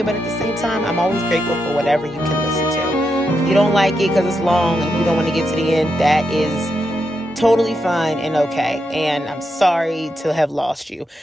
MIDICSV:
0, 0, Header, 1, 5, 480
1, 0, Start_track
1, 0, Key_signature, -5, "minor"
1, 0, Tempo, 719424
1, 25, Time_signature, 6, 3, 24, 8
1, 1944, Tempo, 756620
1, 2424, Tempo, 810811
1, 2904, Tempo, 882353
1, 3384, Tempo, 995025
1, 3864, Tempo, 1061947
1, 4344, Tempo, 1006711
1, 5758, End_track
2, 0, Start_track
2, 0, Title_t, "Violin"
2, 0, Program_c, 0, 40
2, 43, Note_on_c, 0, 74, 64
2, 403, Note_on_c, 0, 75, 58
2, 413, Note_off_c, 0, 74, 0
2, 514, Note_on_c, 0, 74, 67
2, 524, Note_off_c, 0, 75, 0
2, 737, Note_off_c, 0, 74, 0
2, 741, Note_on_c, 0, 77, 65
2, 1209, Note_off_c, 0, 77, 0
2, 1463, Note_on_c, 0, 75, 80
2, 1955, Note_on_c, 0, 73, 76
2, 1964, Note_off_c, 0, 75, 0
2, 2181, Note_on_c, 0, 72, 72
2, 2190, Note_off_c, 0, 73, 0
2, 2428, Note_on_c, 0, 70, 73
2, 2437, Note_off_c, 0, 72, 0
2, 2661, Note_on_c, 0, 67, 64
2, 2670, Note_off_c, 0, 70, 0
2, 2900, Note_off_c, 0, 67, 0
2, 2903, Note_on_c, 0, 69, 74
2, 3383, Note_on_c, 0, 70, 72
2, 3390, Note_off_c, 0, 69, 0
2, 3612, Note_off_c, 0, 70, 0
2, 3615, Note_on_c, 0, 69, 65
2, 4329, Note_off_c, 0, 69, 0
2, 4347, Note_on_c, 0, 73, 48
2, 5758, Note_off_c, 0, 73, 0
2, 5758, End_track
3, 0, Start_track
3, 0, Title_t, "Violin"
3, 0, Program_c, 1, 40
3, 35, Note_on_c, 1, 68, 56
3, 735, Note_off_c, 1, 68, 0
3, 754, Note_on_c, 1, 68, 54
3, 1451, Note_off_c, 1, 68, 0
3, 1473, Note_on_c, 1, 66, 61
3, 2188, Note_on_c, 1, 70, 71
3, 2198, Note_off_c, 1, 66, 0
3, 2903, Note_off_c, 1, 70, 0
3, 2906, Note_on_c, 1, 75, 63
3, 3605, Note_off_c, 1, 75, 0
3, 3617, Note_on_c, 1, 75, 60
3, 4212, Note_off_c, 1, 75, 0
3, 4338, Note_on_c, 1, 77, 51
3, 5758, Note_off_c, 1, 77, 0
3, 5758, End_track
4, 0, Start_track
4, 0, Title_t, "Grand piano"
4, 0, Program_c, 2, 0
4, 0, Control_c, 2, 64, 127
4, 20, Note_on_c, 2, 46, 49
4, 22, Note_on_c, 2, 34, 51
4, 37, Control_c, 2, 64, 0
4, 130, Control_c, 2, 64, 127
4, 261, Note_off_c, 2, 46, 0
4, 262, Note_off_c, 2, 34, 0
4, 266, Note_on_c, 2, 58, 41
4, 267, Note_on_c, 2, 68, 43
4, 270, Note_on_c, 2, 70, 45
4, 483, Note_off_c, 2, 58, 0
4, 484, Note_off_c, 2, 68, 0
4, 485, Note_off_c, 2, 70, 0
4, 500, Note_on_c, 2, 58, 41
4, 506, Note_on_c, 2, 68, 43
4, 511, Note_on_c, 2, 70, 46
4, 716, Note_off_c, 2, 58, 0
4, 719, Note_off_c, 2, 68, 0
4, 722, Note_off_c, 2, 70, 0
4, 735, Note_on_c, 2, 46, 54
4, 736, Note_on_c, 2, 34, 49
4, 969, Note_off_c, 2, 46, 0
4, 970, Note_off_c, 2, 34, 0
4, 975, Note_on_c, 2, 58, 44
4, 979, Note_on_c, 2, 68, 43
4, 983, Note_on_c, 2, 70, 51
4, 1193, Note_off_c, 2, 58, 0
4, 1195, Note_off_c, 2, 68, 0
4, 1198, Note_off_c, 2, 70, 0
4, 1216, Note_on_c, 2, 58, 43
4, 1219, Note_on_c, 2, 68, 44
4, 1219, Note_on_c, 2, 70, 48
4, 1434, Note_off_c, 2, 58, 0
4, 1436, Note_off_c, 2, 68, 0
4, 1436, Note_off_c, 2, 70, 0
4, 1450, Note_on_c, 2, 51, 61
4, 1456, Note_on_c, 2, 39, 63
4, 1472, Control_c, 2, 64, 0
4, 1595, Control_c, 2, 64, 127
4, 1689, Note_off_c, 2, 51, 0
4, 1692, Note_off_c, 2, 39, 0
4, 1695, Note_on_c, 2, 58, 48
4, 1698, Note_on_c, 2, 66, 47
4, 1700, Note_on_c, 2, 70, 54
4, 1917, Note_off_c, 2, 58, 0
4, 1919, Note_off_c, 2, 66, 0
4, 1920, Note_off_c, 2, 70, 0
4, 1935, Note_on_c, 2, 58, 51
4, 1935, Note_on_c, 2, 66, 49
4, 1939, Note_on_c, 2, 70, 54
4, 2153, Note_off_c, 2, 58, 0
4, 2153, Note_off_c, 2, 66, 0
4, 2155, Note_off_c, 2, 70, 0
4, 2173, Note_on_c, 2, 28, 63
4, 2174, Note_on_c, 2, 40, 69
4, 2193, Control_c, 2, 64, 0
4, 2289, Control_c, 2, 64, 127
4, 2413, Note_off_c, 2, 28, 0
4, 2414, Note_off_c, 2, 40, 0
4, 2417, Note_on_c, 2, 60, 52
4, 2424, Note_on_c, 2, 67, 51
4, 2424, Note_on_c, 2, 70, 53
4, 2633, Note_off_c, 2, 60, 0
4, 2636, Note_off_c, 2, 67, 0
4, 2636, Note_off_c, 2, 70, 0
4, 2662, Note_on_c, 2, 60, 44
4, 2662, Note_on_c, 2, 67, 47
4, 2662, Note_on_c, 2, 70, 48
4, 2882, Note_off_c, 2, 60, 0
4, 2882, Note_off_c, 2, 67, 0
4, 2882, Note_off_c, 2, 70, 0
4, 2902, Note_on_c, 2, 29, 57
4, 2905, Note_on_c, 2, 41, 68
4, 2916, Control_c, 2, 64, 0
4, 3012, Control_c, 2, 64, 127
4, 3130, Note_off_c, 2, 29, 0
4, 3132, Note_off_c, 2, 41, 0
4, 3150, Note_on_c, 2, 60, 46
4, 3153, Note_on_c, 2, 63, 45
4, 3153, Note_on_c, 2, 72, 49
4, 3368, Note_off_c, 2, 60, 0
4, 3370, Note_off_c, 2, 63, 0
4, 3370, Note_off_c, 2, 72, 0
4, 3391, Note_on_c, 2, 60, 43
4, 3393, Note_on_c, 2, 63, 42
4, 3396, Note_on_c, 2, 72, 50
4, 3602, Note_off_c, 2, 60, 0
4, 3603, Note_off_c, 2, 63, 0
4, 3604, Note_off_c, 2, 72, 0
4, 3609, Note_on_c, 2, 29, 50
4, 3611, Note_on_c, 2, 41, 48
4, 3853, Note_off_c, 2, 29, 0
4, 3854, Note_off_c, 2, 41, 0
4, 3865, Note_on_c, 2, 60, 36
4, 3869, Note_on_c, 2, 72, 44
4, 3871, Note_on_c, 2, 63, 39
4, 4091, Note_off_c, 2, 60, 0
4, 4094, Note_off_c, 2, 63, 0
4, 4094, Note_off_c, 2, 72, 0
4, 4106, Note_on_c, 2, 60, 33
4, 4108, Note_on_c, 2, 63, 34
4, 4110, Note_on_c, 2, 72, 38
4, 4325, Note_off_c, 2, 60, 0
4, 4326, Note_off_c, 2, 63, 0
4, 4327, Note_off_c, 2, 72, 0
4, 4337, Note_on_c, 2, 46, 41
4, 4357, Control_c, 2, 64, 0
4, 4370, Note_on_c, 2, 58, 41
4, 4406, Note_on_c, 2, 61, 40
4, 4437, Note_on_c, 2, 65, 40
4, 4453, Control_c, 2, 64, 127
4, 4471, Note_on_c, 2, 70, 40
4, 4505, Note_on_c, 2, 77, 41
4, 5758, Note_off_c, 2, 46, 0
4, 5758, Note_off_c, 2, 58, 0
4, 5758, Note_off_c, 2, 61, 0
4, 5758, Note_off_c, 2, 65, 0
4, 5758, Note_off_c, 2, 70, 0
4, 5758, Note_off_c, 2, 77, 0
4, 5758, End_track
5, 0, Start_track
5, 0, Title_t, "Cello"
5, 0, Program_c, 3, 42
5, 10, Note_on_c, 3, 62, 68
5, 384, Note_off_c, 3, 62, 0
5, 389, Note_on_c, 3, 63, 61
5, 491, Note_off_c, 3, 63, 0
5, 495, Note_on_c, 3, 62, 72
5, 741, Note_on_c, 3, 65, 78
5, 751, Note_off_c, 3, 62, 0
5, 1219, Note_off_c, 3, 65, 0
5, 1448, Note_on_c, 3, 63, 87
5, 1949, Note_on_c, 3, 61, 86
5, 1958, Note_off_c, 3, 63, 0
5, 2177, Note_on_c, 3, 60, 90
5, 2187, Note_off_c, 3, 61, 0
5, 2418, Note_on_c, 3, 58, 77
5, 2427, Note_off_c, 3, 60, 0
5, 2654, Note_on_c, 3, 55, 84
5, 2663, Note_off_c, 3, 58, 0
5, 2889, Note_on_c, 3, 57, 82
5, 2898, Note_off_c, 3, 55, 0
5, 3384, Note_on_c, 3, 58, 77
5, 3391, Note_off_c, 3, 57, 0
5, 3612, Note_off_c, 3, 58, 0
5, 3615, Note_on_c, 3, 57, 79
5, 4329, Note_off_c, 3, 57, 0
5, 4345, Note_on_c, 3, 61, 54
5, 5758, Note_off_c, 3, 61, 0
5, 5758, End_track
0, 0, End_of_file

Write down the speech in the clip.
But at the same time, I'm always grateful for whatever you can listen to. If you don't like it because it's long and you don't want to get to the end, that is totally fine and okay. And I'm sorry to have lost you.